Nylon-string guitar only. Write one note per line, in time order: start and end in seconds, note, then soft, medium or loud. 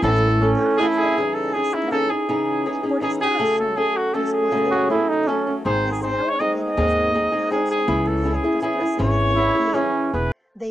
0.02 0.40 A2 medium
0.02 1.17 E3 medium
0.02 0.40 A3 medium
0.02 0.41 C#4 medium
0.02 0.42 E4 medium
0.02 0.41 A4 medium
0.41 0.78 A3 medium
0.41 0.80 C#4 medium
0.41 0.80 E4 soft
0.41 0.80 A4 medium
0.80 1.17 A3 medium
0.80 1.17 C#4 medium
0.80 1.18 E4 medium
0.80 1.18 A4 medium
1.17 1.54 C#3 medium
1.17 1.53 E3 medium
1.17 1.54 C#4 medium
1.17 1.54 D#4 medium
1.17 1.55 G#4 medium
1.54 1.73 E3 medium
1.54 1.74 C#4 soft
1.54 1.74 D#4 soft
1.54 1.72 G#4 soft
1.74 1.91 C#4 soft
1.74 1.92 D#4 soft
1.74 1.92 G#4 soft
1.91 2.10 E3 medium
1.91 2.10 C#4 medium
1.91 2.10 D#4 medium
1.91 2.09 G#4 medium
2.10 2.28 C#4 soft
2.10 2.28 D#4 soft
2.10 2.29 G#4 soft
2.29 2.66 C#3 medium
2.29 2.64 E3 medium
2.29 2.66 C#4 medium
2.29 2.65 D#4 medium
2.29 2.66 G#4 medium
2.65 2.84 E3 soft
2.65 2.84 C#4 medium
2.65 2.83 D#4 medium
2.65 2.82 G#4 medium
2.83 3.01 C#4 soft
2.83 3.01 D#4 medium
2.83 3.02 G#4 medium
3.01 3.21 E3 medium
3.01 3.21 C#4 medium
3.01 3.21 D#4 medium
3.01 3.19 G#4 medium
3.21 3.39 C#4 soft
3.21 3.39 D#4 soft
3.21 3.39 G#4 soft
3.39 3.76 F#2 medium
3.39 3.76 C#3 medium
3.39 3.75 F#3 medium
3.39 3.76 A3 medium
3.39 3.76 C#4 medium
3.39 3.76 A4 medium
3.76 4.13 F#3 soft
3.76 4.13 A3 medium
3.76 4.13 C#4 soft
3.76 4.14 A4 medium
4.14 4.51 F#3 medium
4.14 4.51 A3 medium
4.14 4.51 C#4 medium
4.14 4.52 A4 medium
4.52 4.89 F#2 medium
4.52 4.89 C#3 medium
4.52 4.88 F#3 medium
4.52 4.89 A3 medium
4.52 4.90 C#4 medium
4.89 5.26 F#3 soft
4.89 5.27 A3 medium
4.89 5.27 C#4 soft
4.89 5.27 A4 medium
5.27 5.46 F#3 medium
5.27 5.47 A3 medium
5.27 5.46 C#4 medium
5.27 5.45 A4 medium
5.47 5.65 F#3 soft
5.47 5.65 A3 soft
5.47 5.65 C#4 soft
5.47 5.65 A4 soft
5.65 6.03 G#2 medium
5.65 6.03 D#3 medium
5.65 6.02 G#3 medium
5.65 6.02 C4 medium
5.65 6.02 D#4 medium
5.65 6.04 G#4 medium
6.03 6.39 G#3 soft
6.03 6.39 C4 soft
6.03 6.40 D#4 soft
6.03 6.41 G#4 medium
6.40 6.77 G#3 medium
6.40 6.77 C4 medium
6.40 6.77 D#4 medium
6.40 6.78 G#4 medium
6.77 7.14 G#2 medium
6.77 7.14 D#3 medium
6.77 7.13 G#3 medium
6.77 7.13 C4 medium
6.77 7.14 D#4 medium
6.77 7.15 G#4 medium
7.14 7.32 G#3 soft
7.14 7.32 C4 medium
7.14 7.31 D#4 medium
7.14 7.31 G#4 medium
7.32 7.49 G#3 soft
7.32 7.50 C4 soft
7.32 7.50 D#4 soft
7.32 7.51 G#4 medium
7.50 7.87 G#3 medium
7.50 7.88 C4 medium
7.50 7.88 D#4 medium
7.50 7.88 G#4 medium
7.88 8.25 C#3 medium
7.88 8.24 E3 medium
7.88 8.24 C#4 medium
7.88 8.25 E4 medium
7.88 8.26 G#4 medium
8.24 8.43 E3 soft
8.24 8.44 C#4 medium
8.24 8.43 E4 medium
8.24 8.43 G#4 medium
8.44 8.61 C#4 soft
8.44 8.61 E4 soft
8.44 8.62 G#4 soft
8.62 8.81 E3 medium
8.62 8.81 C#4 medium
8.62 8.80 E4 medium
8.62 8.79 G#4 medium
8.80 8.98 C#4 soft
8.80 8.98 E4 soft
8.80 8.98 G#4 soft
8.98 9.36 C#3 medium
8.98 9.36 E3 medium
8.98 9.36 C#4 medium
8.98 9.37 E4 medium
8.98 9.37 G#4 medium
9.36 9.56 E3 soft
9.36 9.55 C#4 medium
9.36 9.54 E4 soft
9.36 9.54 G#4 soft
9.55 9.73 C#4 soft
9.55 9.74 E4 soft
9.55 9.74 G#4 soft
9.74 10.13 E3 medium
9.74 10.13 C#4 medium
9.74 10.14 E4 medium
9.74 10.14 G#4 medium
10.13 10.32 E3 soft
10.13 10.32 B3 medium
10.13 10.32 E4 medium
10.13 10.32 G#4 medium